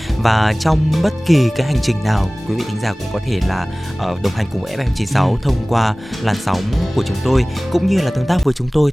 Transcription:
0.00 0.07 E3 medium
0.00 0.11 G#3 medium
0.00 0.12 A#3 medium
0.00 0.11 D#4 medium
0.07 1.30 F1 medium
0.07 1.13 E3 medium
0.07 1.14 G3 medium
0.07 1.15 A3 medium
0.07 1.15 C4 medium
0.07 6.27 A4 medium
0.07 6.27 A5 medium
0.07 kick loud
0.07 closed hi-hat medium
0.51 closed hi-hat medium
0.72 kick medium
0.92 1.36 C5 medium
0.92 cross-stick medium
0.92 closed hi-hat medium
1.34 2.20 D5 loud
1.34 muted fingered electric bass stroke soft
1.34 closed hi-hat medium
1.55 2.54 A1 medium
1.75 kick medium
1.75 closed hi-hat medium
2.15 2.95 E3 medium
2.15 2.95 G3 medium
2.15 2.96 A3 medium
2.15 2.97 D4 medium
2.15 3.03 G5 medium
2.15 kick medium
2.15 closed hi-hat medium
2.37 closed hi-hat soft
2.58 cross-stick medium
2.58 closed hi-hat medium
3.00 3.36 G1 medium
3.00 3.39 E5 medium
3.00 closed hi-hat medium
3.39 4.62 F1 medium
3.39 4.45 E3 medium
3.39 4.46 G3 medium
3.39 4.46 A3 medium
3.39 4.47 C4 medium
3.39 6.28 F5 medium
3.39 kick medium
3.39 closed hi-hat medium
3.83 closed hi-hat medium
4.24 cross-stick loud
4.24 closed hi-hat medium
4.67 closed hi-hat medium
4.87 5.05 E1 medium
4.87 kick medium
5.07 closed hi-hat medium
5.47 5.85 G1 medium
5.47 6.26 E3 medium
5.47 6.27 G3 medium
5.47 6.27 A3 medium
5.47 6.28 C4 medium
5.47 kick medium
5.47 closed hi-hat medium
5.90 muted fingered electric bass stroke soft
6.11 6.29 A1 medium
6.11 snare soft
6.33 snare medium
6.52 6.70 G1 medium
6.52 snare medium
6.71 7.93 F1 medium
6.71 7.77 E3 medium
6.71 7.77 G3 medium
6.71 6.90 A3 medium
6.71 7.78 A3 medium
6.71 7.79 C4 medium
6.71 6.90 E4 medium
6.71 6.90 G4 medium
6.71 7.95 A4 medium
6.71 7.95 A5 medium
6.71 kick loud
6.71 crash medium
7.13 muted clean electric guitar stroke soft
7.13 closed hi-hat medium
7.34 7.49 A3 soft
7.34 7.48 E4 soft
7.34 7.48 G4 medium
7.34 kick medium
7.55 7.96 C5 medium
7.55 muted clean electric guitar stroke soft
7.55 cross-stick loud
7.55 closed hi-hat medium
7.76 muted clean electric guitar stroke soft
7.97 8.14 A3 medium
7.97 8.14 E4 medium
7.97 8.15 G4 medium
7.97 8.43 D5 medium
7.97 muted fingered electric bass stroke soft
7.97 closed hi-hat medium
8.17 8.36 A1 medium
8.17 muted clean electric guitar stroke soft
8.36 8.43 D2 medium
8.36 8.43 F3 medium
8.36 8.43 F#3 medium
8.36 8.43 A#3 medium
8.36 8.43 C4 medium
8.36 8.43 A#4 medium
8.36 8.43 A#5 medium
8.36 muted clean electric guitar stroke soft
8.36 kick medium
8.36 closed hi-hat medium

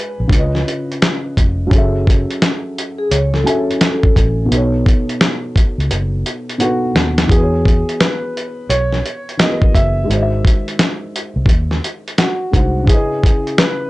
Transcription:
0.00 0.27 G#3 medium
0.00 0.28 D4 medium
0.00 0.30 F#4 medium
0.00 0.31 B4 medium
0.00 1.33 B4 medium
0.00 0.33 G#5 medium
0.20 0.29 A#1 medium
0.27 0.62 C#2 loud
0.27 1.66 C#3 medium
0.27 1.68 C#4 medium
0.27 kick medium
0.33 1.69 F4 medium
0.33 1.71 B4 medium
0.33 closed hi-hat medium
0.39 1.72 D#5 medium
0.55 snare soft
0.68 closed hi-hat medium
0.92 closed hi-hat soft
1.02 snare loud
1.02 closed hi-hat medium
1.37 1.69 F1 loud
1.37 kick medium
1.37 closed hi-hat medium
1.67 3.40 F#3 medium
1.67 3.42 C#4 medium
1.71 2.25 F#1 loud
1.71 3.43 G#4 medium
1.71 3.44 A4 medium
1.71 kick loud
1.71 closed hi-hat medium
1.78 3.46 E5 medium
2.07 kick medium
2.07 closed hi-hat medium
2.31 closed hi-hat soft
2.42 snare loud
2.42 closed hi-hat medium
2.78 closed hi-hat medium
2.98 3.10 G#4 medium
3.11 3.43 C#2 medium
3.11 3.33 C#5 medium
3.11 closed hi-hat medium
3.34 4.34 A4 medium
3.34 snare soft
3.44 4.50 F#3 medium
3.44 4.50 C#4 medium
3.44 4.51 G#5 soft
3.44 closed hi-hat medium
3.48 4.52 A4 medium
3.48 4.52 E5 medium
3.71 closed hi-hat soft
3.81 snare loud
3.81 closed hi-hat medium
4.03 kick medium
4.16 4.48 A1 medium
4.16 kick medium
4.16 closed hi-hat medium
4.46 6.53 B2 medium
4.46 6.55 B3 medium
4.51 4.83 B1 medium
4.51 6.56 D#4 medium
4.51 6.58 A4 medium
4.51 closed hi-hat medium
4.57 6.59 C#5 medium
4.86 kick medium
4.86 closed hi-hat medium
5.09 closed hi-hat soft
5.21 snare loud
5.21 closed hi-hat medium
5.56 kick medium
5.56 closed hi-hat medium
5.78 5.89 C#2 medium
5.78 closed hi-hat soft
5.91 6.22 F#1 medium
5.91 closed hi-hat medium
6.26 closed hi-hat medium
6.49 closed hi-hat soft
6.58 7.29 B2 soft
6.58 7.26 B3 soft
6.58 7.30 D#4 soft
6.58 7.26 F#4 medium
6.58 closed hi-hat medium
6.62 7.31 A4 soft
6.62 7.32 B4 medium
6.95 7.27 D#2 medium
6.95 snare medium
6.95 closed hi-hat medium
7.18 snare medium
7.18 closed hi-hat soft
7.25 9.33 E3 medium
7.25 9.34 B3 medium
7.29 7.83 E2 loud
7.29 9.35 F#4 medium
7.29 8.02 G#4 medium
7.29 9.37 G#4 medium
7.29 kick loud
7.29 closed hi-hat medium
7.36 7.41 B4 medium
7.42 9.41 C#5 medium
7.65 kick medium
7.65 closed hi-hat medium
7.89 closed hi-hat soft
8.00 8.72 B4 medium
8.00 snare loud
8.00 closed hi-hat medium
8.37 closed hi-hat medium
8.69 9.01 B1 medium
8.69 9.41 C#5 loud
8.69 closed hi-hat medium
8.92 snare soft
9.06 closed hi-hat medium
9.29 closed hi-hat soft
9.37 10.08 E3 soft
9.37 10.09 B3 soft
9.37 10.08 F#4 soft
9.37 9.72 D#5 medium
9.37 snare loud
9.37 closed hi-hat medium
9.42 10.10 G#4 soft
9.42 9.49 A#4 soft
9.49 10.14 B4 medium
9.62 kick medium
9.75 10.06 F#1 medium
9.75 10.75 E5 loud
9.75 kick medium
9.75 closed hi-hat medium
10.04 12.48 D#3 medium
10.04 12.47 G#3 medium
10.10 10.41 G#1 medium
10.10 12.50 F#4 medium
10.10 12.51 C5 medium
10.10 closed hi-hat medium
10.16 10.21 D#5 medium
10.22 12.56 E5 medium
10.45 kick medium
10.45 closed hi-hat medium
10.68 closed hi-hat soft
10.79 snare loud
10.79 closed hi-hat medium
11.16 closed hi-hat medium
11.36 11.45 C2 medium
11.46 11.79 D#2 loud
11.46 kick medium
11.46 closed hi-hat medium
11.71 snare soft
11.84 closed hi-hat medium
12.08 closed hi-hat soft
12.18 12.90 F#4 medium
12.18 snare loud
12.18 closed hi-hat medium
12.51 12.85 C2 loud
12.51 12.87 G#3 soft
12.51 12.88 D#4 soft
12.51 12.88 F#4 soft
12.51 kick medium
12.51 closed hi-hat medium
12.55 12.89 C5 soft
12.55 12.90 F#5 medium
12.83 13.90 C#3 medium
12.83 13.90 C#4 medium
12.87 13.90 E4 medium
12.87 13.54 G#4 medium
12.87 kick loud
12.87 closed hi-hat medium
12.92 13.90 B4 medium
12.92 13.90 D#5 medium
13.23 kick medium
13.23 closed hi-hat medium
13.47 closed hi-hat soft
13.58 13.90 B4 loud
13.58 snare loud
13.58 closed hi-hat medium

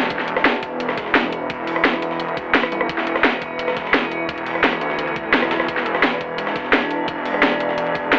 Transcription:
0.02 ride medium
0.10 0.44 E1 loud
0.10 8.19 E3 medium
0.10 8.19 B3 medium
0.10 5.66 E4 loud
0.10 kick loud
0.10 closed hi-hat loud
0.10 ride medium
0.19 snare soft
0.28 closed hi-hat medium
0.28 ride medium
0.37 cross-stick medium
0.37 snare medium
0.45 0.61 E1 loud
0.45 snare loud
0.45 closed hi-hat medium
0.45 ride medium
0.54 closed hi-hat soft
0.63 1.48 E1 loud
0.63 kick medium
0.63 closed hi-hat medium
0.63 ride medium
0.80 closed hi-hat loud
0.80 ride medium
0.89 cross-stick soft
0.89 snare medium
0.98 kick loud
0.98 snare soft
0.98 closed hi-hat medium
0.98 ride medium
1.06 snare soft
1.15 snare loud
1.15 closed hi-hat loud
1.15 ride medium
1.24 ride soft
1.32 closed hi-hat medium
1.32 ride medium
1.50 1.83 E1 loud
1.50 kick loud
1.50 closed hi-hat loud
1.50 ride medium
1.67 closed hi-hat medium
1.67 open hi-hat medium
1.76 cross-stick soft
1.85 2.01 E1 loud
1.85 snare loud
1.85 closed hi-hat medium
1.85 ride medium
1.93 cross-stick soft
1.93 closed hi-hat soft
2.02 2.53 E1 loud
2.02 closed hi-hat medium
2.02 ride medium
2.11 snare soft
2.20 closed hi-hat medium
2.20 ride medium
2.28 ride soft
2.37 kick loud
2.37 closed hi-hat medium
2.37 ride medium
2.55 snare loud
2.55 closed hi-hat loud
2.55 ride medium
2.63 cross-stick medium
2.72 2.88 G1 loud
2.72 closed hi-hat medium
2.72 ride medium
2.81 cross-stick medium
2.89 3.23 E1 loud
2.89 kick loud
2.89 closed hi-hat loud
2.89 ride medium
2.98 snare soft
3.07 closed hi-hat medium
3.07 ride medium
3.16 cross-stick medium
3.16 snare medium
3.24 3.40 E1 loud
3.24 snare loud
3.24 closed hi-hat medium
3.24 ride medium
3.33 closed hi-hat soft
3.42 4.28 E1 loud
3.42 kick medium
3.42 closed hi-hat medium
3.42 ride medium
3.59 closed hi-hat medium
3.59 ride medium
3.68 cross-stick soft
3.68 snare medium
3.77 kick loud
3.77 snare soft
3.77 closed hi-hat medium
3.77 ride medium
3.85 snare soft
3.94 snare loud
3.94 closed hi-hat medium
3.94 ride medium
4.03 ride soft
4.12 closed hi-hat medium
4.12 ride medium
4.29 4.62 E1 loud
4.29 kick loud
4.29 closed hi-hat medium
4.29 ride loud
4.38 closed hi-hat soft
4.46 closed hi-hat medium
4.46 open hi-hat medium
4.55 cross-stick soft
4.64 4.80 E1 loud
4.64 snare loud
4.64 closed hi-hat medium
4.64 ride medium
4.73 cross-stick soft
4.73 closed hi-hat soft
4.81 5.32 D2 loud
4.81 closed hi-hat medium
4.81 ride medium
4.90 snare soft
4.99 closed hi-hat medium
4.99 ride medium
5.07 ride soft
5.16 kick loud
5.16 closed hi-hat medium
5.16 ride medium
5.34 5.67 B1 loud
5.34 snare loud
5.34 closed hi-hat medium
5.34 ride medium
5.42 cross-stick medium
5.42 snare medium
5.51 snare loud
5.51 closed hi-hat medium
5.51 ride medium
5.60 cross-stick medium
5.60 snare soft
5.68 6.02 E1 loud
5.68 8.19 D4 loud
5.68 kick loud
5.68 closed hi-hat medium
5.68 ride medium
5.77 snare soft
5.86 closed hi-hat medium
5.86 ride medium
5.95 cross-stick soft
5.95 snare medium
6.03 6.19 E1 loud
6.03 snare loud
6.03 closed hi-hat medium
6.03 ride medium
6.12 closed hi-hat soft
6.21 7.07 E1 medium
6.21 kick medium
6.21 closed hi-hat medium
6.21 ride medium
6.38 closed hi-hat medium
6.38 ride medium
6.47 cross-stick soft
6.47 snare medium
6.56 kick loud
6.56 snare soft
6.56 closed hi-hat medium
6.56 ride medium
6.64 snare soft
6.73 snare loud
6.73 closed hi-hat medium
6.73 ride medium
6.82 ride soft
6.91 closed hi-hat medium
6.91 ride medium
7.08 7.42 E1 loud
7.08 kick loud
7.08 closed hi-hat medium
7.08 ride medium
7.25 closed hi-hat medium
7.25 open hi-hat medium
7.34 cross-stick soft
7.43 7.59 E1 loud
7.43 snare loud
7.43 closed hi-hat medium
7.43 ride medium
7.52 cross-stick soft
7.52 closed hi-hat soft
7.60 8.11 E1 medium
7.60 closed hi-hat medium
7.60 ride medium
7.69 snare soft
7.78 closed hi-hat medium
7.78 ride medium
7.87 ride soft
7.95 kick loud
7.95 closed hi-hat medium
7.95 ride medium
8.13 snare loud
8.13 closed hi-hat medium
8.13 ride medium

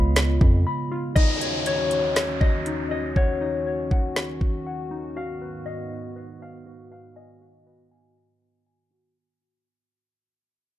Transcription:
0.00 0.39 C#2 loud
0.00 1.12 C#3 medium
0.00 1.12 G#3 medium
0.00 1.12 B3 medium
0.00 0.90 F4 medium
0.00 1.12 F4 medium
0.00 1.16 C#5 medium
0.00 0.94 D#5 loud
0.00 0.58 F5 medium
0.00 0.65 B5 medium
0.16 snare loud
0.16 closed hi-hat medium
0.41 0.65 F2 loud
0.41 kick loud
0.67 1.16 B5 medium
0.92 1.16 F4 loud
1.15 5.12 D#2 medium
1.15 9.12 D#3 medium
1.15 5.12 C#4 medium
1.15 2.66 D#4 medium
1.15 9.12 F#4 medium
1.15 2.40 D#5 medium
1.15 kick loud
1.15 closed hi-hat medium
1.15 downlifter medium
1.41 2.15 C#5 medium
1.41 closed hi-hat medium
1.66 3.16 C#5 medium
1.66 closed hi-hat medium
1.91 closed hi-hat medium
2.16 2.91 C#5 medium
2.16 snare loud
2.16 closed hi-hat medium
2.41 2.91 D#5 medium
2.41 kick loud
2.66 3.40 D#4 medium
2.66 closed hi-hat medium
2.91 3.65 C#5 medium
2.91 4.69 D#5 medium
3.16 5.07 C#5 loud
3.16 3.90 F#5 medium
3.16 kick loud
3.41 4.90 D#4 medium
3.66 5.16 C#5 medium
3.91 4.65 F#5 medium
3.91 kick loud
4.16 snare loud
4.41 kick medium
4.67 5.16 F#5 medium
4.91 5.16 D#4 medium
5.16 9.12 G#2 medium
5.16 9.12 B3 medium
5.16 6.65 F#4 medium
5.16 6.42 F5 medium
5.42 6.15 B4 medium
5.66 7.16 D#5 medium
6.16 6.90 B4 medium
6.42 6.91 F5 medium
6.66 7.40 F#4 medium
6.91 7.65 B4 medium
6.91 8.58 F5 medium
7.16 8.95 D#5 loud
7.16 7.90 G#5 medium
7.42 8.90 F#4 medium
7.66 9.16 B4 medium
7.91 8.65 G#5 medium
8.66 9.16 G#5 medium
8.91 9.16 F#4 medium

